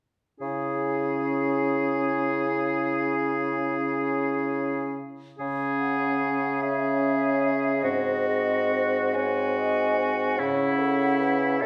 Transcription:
0.40 bassoon C#3, french horn C#4, clarinet E4, oboe G#4
5.39 bassoon C#3, french horn C#4, oboe G#4
5.79 flute F#5
6.61 french horn C#4, oboe G#4, clarinet C#5, flute E5
7.81 bassoon G#2, french horn C4, oboe F#4, clarinet C5, flute D#5
8.28 clarinet G#4
8.73 clarinet C5
9.14 french horn C4, oboe F#4, clarinet C#5, flute G#5
9.58 clarinet D#5
9.98 clarinet C5
10.37 bassoon C#3, french horn C#4, oboe E4, clarinet C#5, flute F#5
10.79 clarinet A4
11.20 clarinet B4
11.59 french horn C#4, oboe A4, clarinet C#5, flute E5

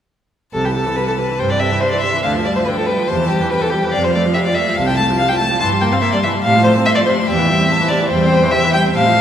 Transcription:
0.53 cello C2, viola C3, violin A4 A5
0.65 viola E3, violin G4
0.74 viola C3, violin A4
0.85 viola E3
0.96 viola C3, violin B4
1.08 viola E3, violin A4
1.18 viola C3, violin B4
1.30 viola E3
1.39 cello G2, viola C3, violin C5 G5
1.50 viola E3, violin D5
1.60 viola C3, violin E5
1.71 viola E3
1.81 viola C3, violin C5 C6
1.91 viola E3, violin D5
2.01 viola C3, violin E5
2.14 viola E3
2.23 cello D2, viola D3, violin F5 A5
2.35 viola F3
2.45 viola G3, violin D5
2.56 viola F3, violin C5
2.65 viola D3, violin B4 G5
2.77 viola F3, violin A4
2.86 viola G3, violin B4
2.97 viola F3
3.07 cello E2, viola C3, violin C5 A5
3.19 viola E3
3.28 viola G3, violin G4
3.41 viola E3
3.50 viola C3, violin B4 G5
3.62 viola E3, violin A4
3.71 viola G3, violin G4
3.84 viola E3
3.92 cello F2, viola C3, violin D5 F5
4.04 viola F3, violin C5
4.14 viola A3, violin D5
4.26 viola F3
4.34 viola C3, violin E5
4.45 viola F3, violin D5
4.55 viola A3, violin E5
4.69 viola F3
4.76 cello C2, viola C3, violin F5 A5
4.87 viola F3, violin G5
4.97 viola A3, violin A5
5.10 viola F3
5.17 viola C3, violin F5
5.29 viola F3, violin G5
5.39 viola A3, violin A5
5.51 viola F3
5.60 cello G2, viola E3, violin A5 C6
5.72 viola G3
5.81 viola A#3, violin G5
5.92 viola C4, violin F5
6.01 viola A#3, violin E5
6.12 viola G3, violin D5
6.23 viola E3, violin E5
6.35 viola G3
6.42 cello A2, viola C3, violin F5 A5
6.56 viola F3
6.64 viola A3, violin C5
6.77 viola C4
6.86 viola A3, violin E5 C6
6.95 viola F3, violin D5
7.06 viola C3, violin C5
7.18 viola F3
7.27 cello E2, viola C3, violin E5 G5
7.39 viola E3
7.50 viola G3
7.60 viola C4
7.69 viola G3, violin A5
7.81 viola E3
7.89 viola C3, violin D5
8.01 viola E3
8.09 cello E2, viola G3, violin C5 G5
8.22 viola C4
8.33 viola G3
8.43 viola E3
8.51 viola C3, violin E5
8.64 viola E3
8.73 viola G3, violin G5
8.86 viola C4
8.95 cello A2, viola C3, violin F5 A5
9.06 viola F3
9.17 viola A3

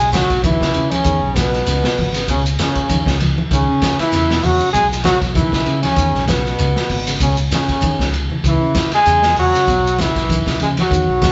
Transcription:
Already playing: fingered electric bass B1, tenor saxophone G#3, trombone section G#3, trombone G#4
0.12 clean electric guitar C#3, trombone section F#3, tenor saxophone F#3, trombone F#4, snare, ride bell, high conga, shekere
0.30 fingered electric bass B1, kick, snare, ride bell, shekere
0.43 clean electric guitar D#3, trombone section E3, tenor saxophone E3, trombone E4, kick, ride bell, high conga, low conga, shekere
0.61 clean electric guitar C#3, kick, snare
0.74 fingered electric bass C#3, ride bell, low conga, shekere
0.91 trombone section C#3, tenor saxophone C#3, clean electric guitar E3, trombone C#4, ride bell, high conga
1.04 fingered electric bass E2, clean electric guitar D#3, kick, ride bell, high conga, shekere
1.22 fingered electric bass B1
1.36 trombone section B2, tenor saxophone B2, clean electric guitar C#3, trombone B3, kick, snare, ride bell, high conga, shekere
1.54 snare, shekere
1.66 fingered electric bass C#2, clean electric guitar C#3, snare, ride bell, high conga, shekere
1.84 clean electric guitar B2, snare
1.97 fingered electric bass G#1, open hi-hat, high conga, low conga, shekere
2.14 clean electric guitar C#3, snare, ride bell, shekere
2.28 fingered electric bass C#2, clean electric guitar B2, trombone section C#3, tenor saxophone C#3, trombone C#4, kick, ride bell, high conga, low conga, shekere
2.46 shekere
2.59 clean electric guitar C#3, trombone section C#3, tenor saxophone C#3, trombone C#4, snare, ride bell, high conga, shekere
2.75 kick, ride bell, shekere
2.89 clean electric guitar D#3, kick, ride bell, high conga, low conga, shekere
3.06 fingered electric bass C#2, clean electric guitar C#3, kick, snare
3.20 snare, ride bell, high conga, low conga, shekere
3.38 clean electric guitar E3, high conga
3.51 fingered electric bass C#2, tenor saxophone C#3, trombone section C#3, clean electric guitar D#3, trombone C#4, kick, ride bell, high conga, shekere
3.69 fingered electric bass C#3
3.82 clean electric guitar C#3, kick, snare, ride bell, high conga, shekere
3.99 tenor saxophone E3, trombone section E3, trombone E4, muted fingered electric bass stroke, snare, ride bell, shekere
4.12 fingered electric bass E2, clean electric guitar C#3, snare, ride bell, shekere
4.30 clean electric guitar B2, snare
4.43 fingered electric bass E2, trombone section F#3, tenor saxophone F#3, trombone F#4, open hi-hat, high conga, low conga, shekere
4.60 clean electric guitar C#3, shekere
4.73 fingered electric bass B1, clean electric guitar B2, tenor saxophone G#3, trombone section G#3, trombone G#4, kick, ride bell, high conga, shekere
4.92 snare, shekere
5.04 clean electric guitar C#3, tenor saxophone F#3, trombone section F#3, trombone F#4, snare, ride bell, high conga, shekere
5.21 fingered electric bass B1, kick, snare, ride bell, shekere
5.35 clean electric guitar D#3, tenor saxophone E3, trombone section E3, trombone E4, kick, ride bell, high conga, low conga, shekere
5.52 clean electric guitar C#3, kick, snare
5.66 fingered electric bass C#3, ride bell, low conga, shekere
5.83 tenor saxophone C#3, trombone section C#3, clean electric guitar E3, trombone C#4, snare, ride bell, high conga
5.96 fingered electric bass E2, clean electric guitar D#3, kick, snare, ride bell, high conga, shekere
6.14 fingered electric bass B1, snare
6.26 trombone section B2, tenor saxophone B2, clean electric guitar C#3, trombone B3, kick, snare, ride bell, high conga, shekere
6.46 snare, shekere
6.59 fingered electric bass C#2, clean electric guitar C#3, ride bell, high conga, shekere
6.76 clean electric guitar B2, snare
6.89 fingered electric bass G#1, open hi-hat, low conga, shekere
7.07 clean electric guitar C#3, snare, ride bell, shekere
7.20 fingered electric bass C#2, clean electric guitar B2, trombone section C#3, tenor saxophone C#3, trombone C#4, kick, ride bell, high conga, low conga, shekere
7.37 shekere
7.51 trombone section C#3, clean electric guitar C#3, tenor saxophone C#3, trombone C#4, snare, ride bell, high conga, shekere
7.68 kick, snare, ride bell, shekere
7.81 clean electric guitar D#3, kick, ride bell, high conga, shekere
7.99 fingered electric bass C#2, clean electric guitar C#3, kick, snare
8.13 ride bell, low conga, shekere
8.30 clean electric guitar E3, low conga
8.44 fingered electric bass C#2, clean electric guitar E3, trombone section E3, trombone E4, kick, ride bell, high conga, shekere
8.48 tenor saxophone E3
8.61 fingered electric bass C#3
8.75 clean electric guitar C#3, kick, snare, ride bell, high conga, shekere
8.92 trombone section G#3, tenor saxophone G#3, trombone G#4, muted fingered electric bass stroke, snare, ride bell, shekere
9.05 fingered electric bass E2, clean electric guitar C#3, ride bell, shekere
9.23 clean electric guitar B2, snare
9.36 fingered electric bass E2, trombone section F#3, tenor saxophone F#3, trombone F#4, open hi-hat, low conga, shekere
9.55 clean electric guitar C#3, snare, shekere
9.67 fingered electric bass B1, clean electric guitar B2, kick, ride bell, shekere
9.87 shekere
9.98 clean electric guitar C#3, trombone section E3, tenor saxophone E3, trombone E4, snare, ride bell, high conga, shekere
10.15 fingered electric bass B1, kick, snare, ride bell, shekere
10.29 clean electric guitar D#3, kick, ride bell, high conga, shekere
10.46 clean electric guitar C#3, kick, snare
10.60 fingered electric bass C#3, trombone section G#3, tenor saxophone G#3, trombone G#4, ride bell, high conga, low conga, shekere
10.77 clean electric guitar E3, trombone section F#3, tenor saxophone F#3, trombone F#4, snare, ride bell, high conga
10.91 fingered electric bass E2, clean electric guitar D#3, kick, ride bell, high conga, shekere
11.09 fingered electric bass B1
11.22 clean electric guitar C#3, kick, snare, ride bell, high conga, shekere

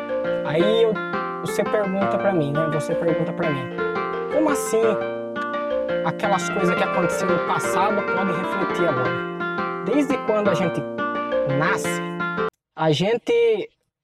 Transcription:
Already playing: kora A#2 C4 D4 C5 D5 G5
0.09 balafon C5
0.24 kora F3, balafon C5
0.45 balafon D5
0.60 kora F3 C5, balafon C5
0.95 kora F4
1.13 kora C4 G4
1.48 kora A4
1.66 kora C4
1.84 kora C5
2.01 kora A#2, balafon F5
2.19 kora G5
2.55 kora D4
2.72 kora D5, balafon D5
2.91 balafon C5
3.08 kora F3, balafon C5
3.43 kora F3 C5
3.71 balafon A#4
3.78 kora F4, balafon A4
3.95 kora C4 G4
4.13 balafon A#4
4.31 kora A4, balafon C5
4.48 kora C4, balafon A4
4.66 kora C5
4.83 kora A#2, balafon A#4
5.01 kora G5
5.36 kora D4
5.53 kora D5, balafon D5
5.70 balafon C5
5.89 kora F3, balafon C5
6.24 kora F3
6.33 kora G5
6.41 kora F5
6.50 kora E5
6.59 balafon A4, kora D5
6.68 kora F5
6.77 kora C4 E5
6.85 kora D5
6.94 kora C5, balafon C5
7.02 kora A#4
7.12 kora A4, balafon D5
7.20 kora G4
7.28 kora C4 F4, balafon C5
7.38 kora G4
7.47 kora A4
7.55 kora A#4
7.63 kora A#2 C5, balafon A#4
7.73 kora G4
7.81 kora A4
7.90 kora A#4
7.99 kora C5
8.08 kora A#4
8.17 kora D4 C5
8.26 kora D5
8.34 kora C5
8.43 kora E4
8.52 kora F4
8.61 kora G4
8.69 kora F3 A4
8.79 kora F4
8.88 kora G4
8.96 kora F4
9.05 kora F3 C5
9.40 kora F4
9.58 kora C4 G4
9.92 kora A4
10.10 kora C4
10.28 kora C5
10.45 kora A#2
10.63 kora G5
10.98 kora D4
11.15 balafon D5, kora D5
11.32 balafon C5
11.49 kora F3, balafon C5
11.67 balafon A4
11.84 kora F3 C5
12.20 kora F4
12.37 kora C4 G4, balafon A4

